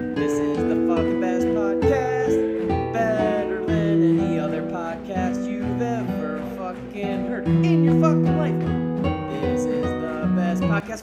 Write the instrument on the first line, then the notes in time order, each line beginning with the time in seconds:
nylon-string guitar
Already playing: B3 D#4
0.16 D3 G#4
0.57 B3 E4
0.96 B4
1.40 B3 E4
1.82 C3 A4
2.27 A3 E4
2.69 B2 G4
3.18 A3 D#4 F#4
3.68 E3 E4
4.18 G3 B3
5.15 G3 B3
5.62 B2
6.08 G3 B3
7.03 G3 B3
7.46 E3
7.87 B3
8.26 G#3 F#4
8.66 B3 G#4
9.04 D#3 C#5
9.43 B3 B4
9.83 F#4 D#5
10.22 F#3
10.61 E3 C#5